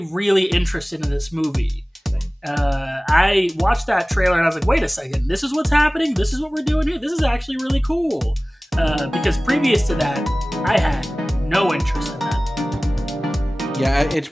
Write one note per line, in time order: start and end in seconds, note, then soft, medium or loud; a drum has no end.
0.52 kick loud
0.52 closed hi-hat medium
0.67 closed hi-hat soft
1.03 kick loud
1.03 closed hi-hat medium
1.44 closed hi-hat medium
1.55 kick loud
1.55 closed hi-hat medium
1.70 closed hi-hat soft
1.95 closed hi-hat soft
2.06 kick loud
2.06 closed hi-hat medium
2.21 closed hi-hat soft
2.47 closed hi-hat soft
2.57 kick loud
2.57 closed hi-hat medium
2.72 closed hi-hat soft
3.08 kick loud
3.08 closed hi-hat medium
3.49 closed hi-hat soft
3.60 kick loud
3.60 closed hi-hat medium
3.75 closed hi-hat soft
4.00 closed hi-hat soft
4.11 kick loud
4.11 closed hi-hat medium
4.26 closed hi-hat soft
4.52 closed hi-hat soft
4.62 kick loud
4.62 closed hi-hat medium
4.77 closed hi-hat soft
5.13 kick loud
5.13 closed hi-hat medium
5.54 closed hi-hat medium
5.65 kick loud
5.65 closed hi-hat medium
5.80 closed hi-hat soft
6.05 closed hi-hat soft
6.16 kick loud
6.16 closed hi-hat medium
6.31 closed hi-hat soft
6.57 closed hi-hat soft
6.67 kick loud
6.67 closed hi-hat medium
6.82 closed hi-hat soft
7.19 kick loud
7.19 closed hi-hat medium
7.59 closed hi-hat soft
7.70 kick loud
7.70 closed hi-hat medium
7.85 closed hi-hat soft
8.11 closed hi-hat soft
8.21 kick loud
8.21 closed hi-hat medium
8.36 closed hi-hat soft
8.62 closed hi-hat soft
8.72 11.77 C#3 medium
8.72 9.09 E3 medium
8.72 11.77 E3 medium
8.72 9.09 F#3 medium
8.72 9.10 G#3 medium
8.72 9.10 B3 medium
8.72 9.10 D#4 medium
8.72 11.77 G#4 medium
8.72 11.77 B4 medium
8.72 11.77 D#5 medium
8.72 11.77 F#5 medium
8.72 kick loud
8.72 closed hi-hat medium
8.87 closed hi-hat soft
8.87 low conga medium
8.98 open hi-hat loud
9.13 9.39 E3 medium
9.13 9.39 F#3 medium
9.13 9.39 G#3 medium
9.13 9.39 B3 medium
9.13 9.39 D#4 medium
9.13 9.27 G#5 medium
9.24 kick loud
9.24 closed hi-hat medium
9.49 9.75 E3 medium
9.49 9.75 F#3 medium
9.49 9.75 G#3 medium
9.49 9.75 B3 medium
9.49 9.75 E4 loud
9.49 open hi-hat medium
9.64 closed hi-hat soft
9.75 kick loud
9.75 closed hi-hat medium
9.90 10.04 E3 medium
9.90 10.04 F#3 medium
9.90 10.05 G#3 medium
9.90 10.05 B3 medium
9.90 10.05 D#4 medium
9.90 closed hi-hat soft
10.01 open hi-hat loud
10.01 high conga medium
10.15 10.30 E3 medium
10.15 10.30 F#3 medium
10.15 10.30 G#3 medium
10.15 10.30 B3 medium
10.15 10.30 D#4 medium
10.15 closed hi-hat soft
10.26 10.43 B5 medium
10.26 kick loud
10.26 closed hi-hat medium
10.26 low conga medium
10.41 closed hi-hat soft
10.52 10.70 E3 medium
10.52 10.70 F#3 medium
10.52 10.70 G#3 medium
10.52 10.70 B3 medium
10.52 10.70 D#4 medium
10.52 open hi-hat medium
10.67 closed hi-hat soft
10.67 low conga medium
10.77 11.14 E3 medium
10.77 11.15 F#3 medium
10.77 11.15 G#3 medium
10.77 11.15 B3 medium
10.77 11.15 D#4 medium
10.77 kick loud
10.77 closed hi-hat medium
10.92 closed hi-hat soft
10.92 low conga medium
11.03 open hi-hat loud
11.18 11.44 E3 medium
11.18 11.44 F#3 medium
11.18 11.44 G#3 medium
11.18 11.44 B3 medium
11.18 11.44 D#4 medium
11.29 kick loud
11.29 closed hi-hat medium
11.54 11.79 E3 medium
11.54 11.79 F#3 medium
11.54 11.79 G#3 medium
11.54 11.79 B3 medium
11.54 11.79 E4 loud
11.54 11.72 B5 medium
11.54 open hi-hat medium
11.70 closed hi-hat medium
11.80 14.14 C3 medium
11.80 14.14 D4 medium
11.80 14.14 G4 medium
11.80 14.14 A#4 medium
11.80 14.14 D5 medium
11.80 14.14 F5 medium
11.80 kick loud
11.80 closed hi-hat medium
11.95 12.09 D#3 medium
11.95 12.10 F3 medium
11.95 12.10 G3 medium
11.95 12.10 A#3 medium
11.95 12.10 D4 loud
11.95 closed hi-hat soft
12.06 open hi-hat loud
12.21 12.35 D#3 medium
12.21 12.35 F3 medium
12.21 12.35 G3 medium
12.21 12.35 A#3 medium
12.21 12.36 D4 medium
12.21 12.28 A#5 medium
12.21 closed hi-hat soft
12.31 12.41 A#5 medium
12.31 kick loud
12.31 closed hi-hat medium
12.31 low conga medium
12.46 closed hi-hat soft
12.57 12.75 D#3 medium
12.57 12.75 F3 medium
12.57 12.75 G3 medium
12.57 12.75 A#3 medium
12.57 12.75 D4 medium
12.57 open hi-hat medium
12.72 closed hi-hat soft
12.72 low conga medium
12.82 13.20 D#3 medium
12.82 13.20 F3 medium
12.82 13.20 G3 medium
12.82 13.20 A#3 medium
12.82 13.20 D4 medium
12.82 kick loud
12.82 closed hi-hat medium
12.97 closed hi-hat soft
12.97 low conga medium
13.08 open hi-hat loud
13.23 13.49 D#3 medium
13.23 13.49 F3 medium
13.23 13.49 G3 medium
13.23 13.49 A#3 medium
13.23 13.49 D4 loud
13.34 kick loud
13.34 closed hi-hat medium
13.59 13.85 D#3 medium
13.59 13.85 F3 medium
13.59 13.85 G3 medium
13.59 13.86 A#3 medium
13.59 13.86 D#4 loud
13.59 open hi-hat medium
13.75 closed hi-hat medium
13.85 kick loud
13.85 closed hi-hat medium
14.00 14.14 D#3 medium
14.00 14.14 F3 medium
14.00 14.14 G3 medium
14.00 14.14 A#3 medium
14.00 14.14 D4 loud
14.00 closed hi-hat soft
14.11 open hi-hat loud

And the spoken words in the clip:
really interested in this movie. Same. Uh, I watched that trailer and I was like, wait a second, this is what's happening. This is what we're doing here. This is actually really cool. Uh, because previous to that, I had no interest in that movie. Yeah, it's